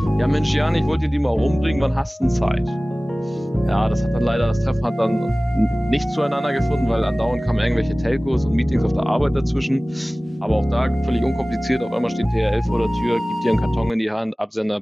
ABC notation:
X:1
M:4/4
L:1/16
Q:"Swing 16ths" 1/4=69
K:Bbm
V:1 name="Flute"
a6 z8 z2 | [K:Bbphr] d6 f4- f g f4 | e4 z12 | f8 a2 b6 |]
V:2 name="Tine electric piano"
z6 =d2 e2 f2 a [A_d] [FBb] [EA]- | [K:Bbphr] [EA] z12 z3 | z16 | z16 |]
V:3 name="Tine electric piano"
[E,G,A,CG]2 z [E,G,A,CG] z2 [^F,=A,=D^F^c]2 z2 [_D,=F,_A,B,=F]4- [D,F,A,B,F] z | [K:Bbphr] [D,F,A,B,F]6 z [D,F,A,B,F] z2 [=D,F,A,B,F]4 [E,G,B,_DG]2- | [E,G,B,DG]2 z [E,G,B,DE]2 z [E,G,B,DA]2 [^D,^F,^A,=B,^F]6- [D,F,A,B,F] z | [F,A,CDA]6 z [F,A,CDF] z2 [F,A,B,=DA]4 [E,G,B,_DG]2 |]
V:4 name="Fingered electric bass" clef=bass
A,,,2 A,,,2 =D,,2 ^C,,2 B,,, z B,,,2 z4 | [K:Bbphr] B,,,4 A,,,2 z2 B,,,4 z2 B,,,2- | B,,,2 B,,,4 D,,2 =B,,, z ^A,,,2 z4 | D,,4 C,,2 z2 B,,,4 z2 B,,,2 |]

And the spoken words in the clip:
Ja, Mensch, Jan, ich wollte dir die mal rumbringen. Wann hast du denn Zeit? Ja, das hat dann leider, das Treffen hat dann nicht zueinander gefunden, weil andauernd kamen irgendwelche Telcos und Meetings auf der Arbeit dazwischen. Aber auch da völlig unkompliziert. Auf einmal steht DHL vor der Tür, gibt dir einen Karton in die Hand, Absender